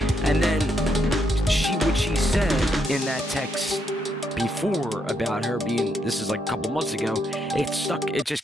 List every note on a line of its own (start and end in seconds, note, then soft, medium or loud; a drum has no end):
0.00 2.81 D#3 medium
0.00 2.81 G#3 medium
0.00 2.81 C4 medium
0.00 2.81 G#4 medium
0.00 snare soft
0.00 snare medium
0.00 tambourine soft
0.09 0.42 G#1 loud
0.09 0.18 G4 medium
0.09 kick loud
0.09 closed hi-hat loud
0.09 ride medium
0.17 snare soft
0.17 closed hi-hat soft
0.17 tambourine soft
0.26 0.40 G4 medium
0.26 closed hi-hat medium
0.26 ride medium
0.26 tambourine medium
0.35 snare medium
0.35 tambourine soft
0.43 0.76 G#1 medium
0.43 0.53 D#5 loud
0.43 snare loud
0.43 closed hi-hat medium
0.43 ride medium
0.52 snare soft
0.60 0.70 G5 loud
0.60 kick loud
0.60 snare loud
0.60 closed hi-hat medium
0.60 ride medium
0.60 tambourine medium
0.69 snare loud
0.69 ride medium
0.78 1.11 D#1 loud
0.78 0.83 D5 medium
0.78 snare loud
0.78 closed hi-hat loud
0.78 ride medium
0.86 snare loud
0.86 snare soft
0.86 ride medium
0.95 1.04 G#4 loud
0.95 snare loud
0.95 closed hi-hat medium
0.95 ride medium
0.95 tambourine medium
1.04 snare medium
1.12 1.45 G#1 loud
1.12 1.22 G4 medium
1.12 snare loud
1.12 closed hi-hat loud
1.12 ride medium
1.29 1.44 G4 medium
1.29 kick medium
1.29 closed hi-hat medium
1.29 ride medium
1.29 tambourine medium
1.38 ride soft
1.47 1.63 D#1 loud
1.47 1.56 D#5 loud
1.47 kick loud
1.47 closed hi-hat loud
1.47 ride medium
1.55 closed hi-hat soft
1.55 tambourine soft
1.64 1.73 G5 loud
1.64 closed hi-hat medium
1.64 ride medium
1.64 tambourine medium
1.73 snare soft
1.73 closed hi-hat soft
1.73 tambourine soft
1.81 2.32 G#1 loud
1.81 1.87 D5 medium
1.81 snare loud
1.81 closed hi-hat medium
1.81 ride medium
1.90 snare soft
1.98 2.08 G#4 loud
1.98 kick loud
1.98 open hi-hat medium
1.98 ride medium
1.98 tambourine medium
2.07 snare medium
2.07 closed hi-hat soft
2.16 2.25 G4 medium
2.16 closed hi-hat loud
2.16 ride medium
2.33 2.83 D#1 loud
2.33 2.39 A#4 loud
2.33 kick loud
2.33 snare loud
2.33 closed hi-hat medium
2.33 ride medium
2.33 tambourine medium
2.41 snare loud
2.41 ride medium
2.50 snare loud
2.50 snare medium
2.50 closed hi-hat loud
2.50 ride medium
2.59 kick medium
2.59 snare loud
2.59 closed hi-hat soft
2.59 ride medium
2.62 snare medium
2.67 2.77 G5 medium
2.67 closed hi-hat medium
2.67 ride medium
2.67 tambourine medium
2.73 snare loud
2.76 snare soft
2.76 tambourine soft
2.85 8.22 D3 medium
2.85 8.22 G3 medium
2.85 8.22 A#3 medium
2.85 2.94 G4 medium
2.85 8.22 G4 medium
2.85 closed hi-hat medium
2.85 crash medium
2.85 downlifter medium
2.93 closed hi-hat soft
2.93 tambourine soft
3.02 3.16 G4 medium
3.02 closed hi-hat medium
3.02 tambourine medium
3.11 tambourine soft
3.19 3.29 D5 loud
3.19 closed hi-hat medium
3.36 3.46 G5 medium
3.36 closed hi-hat medium
3.36 tambourine medium
3.54 3.59 D5 medium
3.54 closed hi-hat medium
3.71 3.80 G4 medium
3.71 closed hi-hat medium
3.71 tambourine medium
3.88 3.98 G4 medium
3.88 closed hi-hat medium
4.05 4.20 G4 medium
4.05 closed hi-hat medium
4.05 tambourine medium
4.23 4.32 D5 loud
4.23 closed hi-hat medium
4.31 closed hi-hat soft
4.31 tambourine soft
4.40 4.49 G5 loud
4.40 closed hi-hat medium
4.40 tambourine medium
4.48 tambourine soft
4.57 4.63 D5 medium
4.57 closed hi-hat medium
4.74 4.84 G4 loud
4.74 closed hi-hat medium
4.74 tambourine medium
4.83 closed hi-hat soft
4.92 5.01 G4 medium
4.92 closed hi-hat medium
5.09 5.23 G4 medium
5.09 closed hi-hat medium
5.09 tambourine medium
5.26 5.35 D5 loud
5.26 closed hi-hat medium
5.43 5.53 G5 loud
5.43 closed hi-hat medium
5.43 tambourine medium
5.60 5.66 D5 medium
5.60 closed hi-hat medium
5.69 closed hi-hat soft
5.69 tambourine soft
5.78 5.87 G4 loud
5.78 closed hi-hat medium
5.78 tambourine medium
5.86 tambourine soft
5.95 6.04 G4 medium
5.95 closed hi-hat medium
6.12 6.26 G4 medium
6.12 closed hi-hat medium
6.12 tambourine medium
6.29 6.39 D5 loud
6.29 closed hi-hat medium
6.47 6.56 G5 loud
6.47 closed hi-hat medium
6.47 tambourine medium
6.64 6.70 D5 medium
6.64 closed hi-hat medium
6.81 6.91 G4 loud
6.81 closed hi-hat medium
6.81 tambourine medium
6.98 7.08 G4 medium
6.98 closed hi-hat medium
7.07 closed hi-hat soft
7.07 tambourine soft
7.16 7.30 G4 medium
7.16 closed hi-hat medium
7.16 tambourine medium
7.24 tambourine soft
7.33 7.42 D5 loud
7.33 closed hi-hat medium
7.50 7.60 G5 loud
7.50 closed hi-hat medium
7.50 tambourine medium
7.59 closed hi-hat soft
7.67 7.73 D5 medium
7.67 closed hi-hat medium
7.85 7.94 G4 medium
7.85 closed hi-hat medium
7.85 tambourine medium
8.02 8.11 G4 loud
8.02 closed hi-hat medium
8.19 8.22 D5 loud
8.19 closed hi-hat medium
8.19 tambourine medium